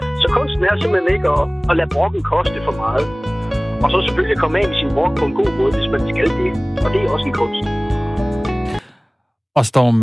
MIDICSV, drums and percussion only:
0, 0, Header, 1, 2, 480
1, 0, Start_track
1, 0, Key_signature, 3, "major"
1, 0, Tempo, 543971
1, 243, Time_signature, 4, 2, 24, 8
1, 7755, End_track
2, 0, Start_track
2, 0, Title_t, "Drums"
2, 10, Note_on_c, 9, 82, 44
2, 98, Note_off_c, 9, 82, 0
2, 139, Note_on_c, 9, 82, 44
2, 227, Note_off_c, 9, 82, 0
2, 244, Note_on_c, 9, 82, 70
2, 245, Note_on_c, 9, 36, 85
2, 333, Note_off_c, 9, 36, 0
2, 333, Note_off_c, 9, 82, 0
2, 485, Note_on_c, 9, 82, 44
2, 486, Note_on_c, 9, 36, 80
2, 573, Note_off_c, 9, 82, 0
2, 575, Note_off_c, 9, 36, 0
2, 713, Note_on_c, 9, 82, 76
2, 717, Note_on_c, 9, 37, 102
2, 801, Note_off_c, 9, 82, 0
2, 806, Note_off_c, 9, 37, 0
2, 956, Note_on_c, 9, 82, 50
2, 965, Note_on_c, 9, 36, 84
2, 1045, Note_off_c, 9, 82, 0
2, 1053, Note_off_c, 9, 36, 0
2, 1099, Note_on_c, 9, 82, 40
2, 1187, Note_off_c, 9, 82, 0
2, 1200, Note_on_c, 9, 82, 72
2, 1204, Note_on_c, 9, 36, 68
2, 1288, Note_off_c, 9, 82, 0
2, 1292, Note_off_c, 9, 36, 0
2, 1440, Note_on_c, 9, 82, 46
2, 1444, Note_on_c, 9, 36, 90
2, 1528, Note_off_c, 9, 82, 0
2, 1533, Note_off_c, 9, 36, 0
2, 1676, Note_on_c, 9, 82, 69
2, 1685, Note_on_c, 9, 37, 106
2, 1764, Note_off_c, 9, 82, 0
2, 1773, Note_off_c, 9, 37, 0
2, 1926, Note_on_c, 9, 82, 44
2, 2015, Note_off_c, 9, 82, 0
2, 2160, Note_on_c, 9, 82, 67
2, 2164, Note_on_c, 9, 36, 95
2, 2249, Note_off_c, 9, 82, 0
2, 2252, Note_off_c, 9, 36, 0
2, 2408, Note_on_c, 9, 82, 44
2, 2497, Note_off_c, 9, 82, 0
2, 2642, Note_on_c, 9, 82, 79
2, 2646, Note_on_c, 9, 37, 108
2, 2730, Note_off_c, 9, 82, 0
2, 2734, Note_off_c, 9, 37, 0
2, 2884, Note_on_c, 9, 82, 48
2, 2972, Note_off_c, 9, 82, 0
2, 3016, Note_on_c, 9, 82, 40
2, 3105, Note_off_c, 9, 82, 0
2, 3122, Note_on_c, 9, 36, 73
2, 3122, Note_on_c, 9, 82, 74
2, 3210, Note_off_c, 9, 36, 0
2, 3211, Note_off_c, 9, 82, 0
2, 3360, Note_on_c, 9, 82, 45
2, 3363, Note_on_c, 9, 36, 79
2, 3448, Note_off_c, 9, 82, 0
2, 3451, Note_off_c, 9, 36, 0
2, 3594, Note_on_c, 9, 82, 63
2, 3602, Note_on_c, 9, 37, 103
2, 3682, Note_off_c, 9, 82, 0
2, 3691, Note_off_c, 9, 37, 0
2, 3841, Note_on_c, 9, 82, 45
2, 3929, Note_off_c, 9, 82, 0
2, 3968, Note_on_c, 9, 82, 43
2, 4056, Note_off_c, 9, 82, 0
2, 4077, Note_on_c, 9, 82, 78
2, 4081, Note_on_c, 9, 36, 96
2, 4165, Note_off_c, 9, 82, 0
2, 4170, Note_off_c, 9, 36, 0
2, 4319, Note_on_c, 9, 82, 47
2, 4324, Note_on_c, 9, 36, 85
2, 4408, Note_off_c, 9, 82, 0
2, 4413, Note_off_c, 9, 36, 0
2, 4554, Note_on_c, 9, 82, 74
2, 4559, Note_on_c, 9, 37, 111
2, 4642, Note_off_c, 9, 82, 0
2, 4647, Note_off_c, 9, 37, 0
2, 4795, Note_on_c, 9, 82, 50
2, 4804, Note_on_c, 9, 36, 89
2, 4883, Note_off_c, 9, 82, 0
2, 4892, Note_off_c, 9, 36, 0
2, 5039, Note_on_c, 9, 82, 76
2, 5043, Note_on_c, 9, 36, 76
2, 5128, Note_off_c, 9, 82, 0
2, 5131, Note_off_c, 9, 36, 0
2, 5284, Note_on_c, 9, 82, 47
2, 5285, Note_on_c, 9, 36, 85
2, 5373, Note_off_c, 9, 36, 0
2, 5373, Note_off_c, 9, 82, 0
2, 5410, Note_on_c, 9, 82, 58
2, 5498, Note_off_c, 9, 82, 0
2, 5515, Note_on_c, 9, 82, 71
2, 5524, Note_on_c, 9, 37, 114
2, 5604, Note_off_c, 9, 82, 0
2, 5613, Note_off_c, 9, 37, 0
2, 5770, Note_on_c, 9, 82, 49
2, 5858, Note_off_c, 9, 82, 0
2, 6005, Note_on_c, 9, 82, 73
2, 6007, Note_on_c, 9, 36, 96
2, 6093, Note_off_c, 9, 82, 0
2, 6095, Note_off_c, 9, 36, 0
2, 6132, Note_on_c, 9, 37, 34
2, 6220, Note_off_c, 9, 37, 0
2, 6251, Note_on_c, 9, 82, 45
2, 6340, Note_off_c, 9, 82, 0
2, 6373, Note_on_c, 9, 82, 46
2, 6462, Note_off_c, 9, 82, 0
2, 6478, Note_on_c, 9, 82, 77
2, 6483, Note_on_c, 9, 37, 116
2, 6567, Note_off_c, 9, 82, 0
2, 6571, Note_off_c, 9, 37, 0
2, 6722, Note_on_c, 9, 82, 52
2, 6810, Note_off_c, 9, 82, 0
2, 6969, Note_on_c, 9, 36, 81
2, 6971, Note_on_c, 9, 82, 69
2, 7057, Note_off_c, 9, 36, 0
2, 7059, Note_off_c, 9, 82, 0
2, 7204, Note_on_c, 9, 82, 51
2, 7210, Note_on_c, 9, 36, 83
2, 7293, Note_off_c, 9, 82, 0
2, 7298, Note_off_c, 9, 36, 0
2, 7337, Note_on_c, 9, 82, 57
2, 7426, Note_off_c, 9, 82, 0
2, 7446, Note_on_c, 9, 82, 66
2, 7455, Note_on_c, 9, 37, 110
2, 7534, Note_off_c, 9, 82, 0
2, 7543, Note_off_c, 9, 37, 0
2, 7694, Note_on_c, 9, 82, 44
2, 7755, Note_off_c, 9, 82, 0
2, 7755, End_track
0, 0, End_of_file